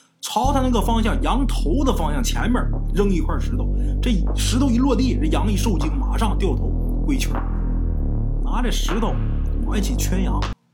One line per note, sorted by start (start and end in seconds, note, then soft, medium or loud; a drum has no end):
0.44 1.76 E1 medium
1.21 clap medium
1.78 3.50 D1 medium
2.74 clap medium
3.51 6.57 G1 medium
4.28 clap medium
5.82 clap medium
6.59 7.92 E1 medium
7.36 clap medium
7.94 9.65 D1 medium
8.90 clap medium
9.67 10.53 G1 medium
10.44 clap medium